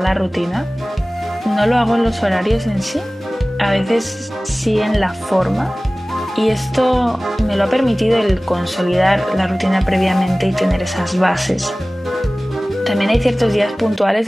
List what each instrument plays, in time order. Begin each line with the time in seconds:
Already playing: ney C5
0.07 fingered electric bass F2, kick
0.32 accordion G#3 C4 F4 G#4, snare
0.42 snare
0.52 fingered electric bass C2, ney D5, snare
0.77 accordion G#3 C4 F4 G#4, ney D#5, snare
0.88 snare
0.97 fingered electric bass F2, ney F5, kick
1.21 accordion G#3 C4 F4 G#4, snare
1.40 accordion G#3 C4 F4 G#4, ney G5, snare
1.50 snare
1.60 fingered electric bass C2, ney G#5, snare
1.85 accordion G#3 C4 F4 G#4, ney G5, snare
2.05 fingered electric bass F2, ney F5, kick, snare
2.18 snare
2.30 accordion G#3 C4 F4 G#4, ney D#5, snare
2.40 snare
2.50 fingered electric bass C2, ney D5, kick
2.68 ney D5
2.75 accordion G3 C4 D#4 G4, ney C5, snare
2.86 snare
2.95 fingered electric bass G2, snare
3.20 accordion G3 C4 D#4 G4, ney B4, snare
3.31 snare
3.41 fingered electric bass C2, kick
3.63 accordion G3 C4 D#4 G4, snare
3.84 accordion G3 C4 D#4 G4, ney C5, snare
3.94 snare
4.04 fingered electric bass G2, snare
4.27 accordion G3 C4 D#4 G4, snare
4.49 fingered electric bass C2, kick, snare
4.62 snare
4.68 ney F5
4.73 accordion G3 C4 D#4 G4, ney D#5, snare
4.85 snare
4.94 fingered electric bass F2, ney F5, kick
5.07 snare
5.18 accordion G#3 C4 F4 G#4, snare
5.22 ney D#5
5.30 snare
5.39 fingered electric bass C2, snare
5.44 ney F5
5.53 snare
5.63 accordion G#3 C4 F4 G#4, ney G5
5.75 snare
5.85 fingered electric bass F2, ney G#5, kick
5.96 snare
6.08 accordion G#3 C4 F4 G#4, ney C6, snare
6.17 snare
6.27 accordion G#3 C4 F4 G#4, ney G#5, snare
6.38 snare
6.48 fingered electric bass C2, snare
6.60 snare
6.71 accordion G#3 C4 F4 G#4, snare
6.83 snare
6.92 fingered electric bass F2, kick, snare
7.06 snare
7.18 accordion G#3 C4 F4 G#4, snare
7.29 snare
7.39 fingered electric bass F2, ney C5, kick
7.51 snare
7.62 accordion G#3 C4 F4 G#4, snare
7.66 ney B4
7.75 snare
7.84 fingered electric bass C2, ney C5, snare
8.09 accordion G#3 C4 F4 G#4, ney D5, snare
8.19 snare
8.29 fingered electric bass F2, ney C5, kick
8.41 snare
8.51 accordion G#3 C4 F4 G#4, snare
8.62 snare
8.71 accordion G#3 C4 F4 G#4, ney D5, snare
8.91 fingered electric bass C2, ney D#5, snare
9.04 snare
9.15 accordion G#3 C4 F4 G#4, snare
9.26 snare
9.36 fingered electric bass F2, ney F5, snare
9.60 accordion G#3 C4 F4 G#4, snare
9.71 snare
9.81 fingered electric bass F2, ney G5, kick
9.93 snare
10.05 accordion G#3 C4 F4 G#4, snare
10.15 snare
10.26 fingered electric bass C2, ney F5, snare
10.50 accordion G#3 C4 F4 G#4, ney D#5, snare
10.60 snare
10.71 fingered electric bass F2, ney D5, kick
10.82 snare
10.94 accordion G#3 C4 F4 G#4, ney C5, snare
11.04 snare
11.13 accordion G#3 C4 F4 G#4, ney D5, snare
11.34 fingered electric bass C2, ney D#5, snare
11.46 snare
11.58 accordion G#3 C4 F4 G#4, ney D5
11.69 snare
11.79 fingered electric bass F2, ney C5, snare
12.03 accordion G#3 C4 F4 G#4, ney B4, snare
12.13 snare
12.24 fingered electric bass C2, ney G#4, kick
12.37 snare
12.48 accordion G3 C4 D#4 G4, ney G4, snare
12.60 snare
12.69 fingered electric bass G2, ney B4, snare
12.94 accordion G3 C4 D#4 G4, ney C5, snare
13.04 snare
13.14 fingered electric bass C2, ney B4, kick
13.26 snare
13.38 accordion G3 C4 D#4 G4
13.48 snare
13.58 accordion G3 C4 D#4 G4, ney C5, snare
13.77 fingered electric bass G2, ney D5, snare
13.91 snare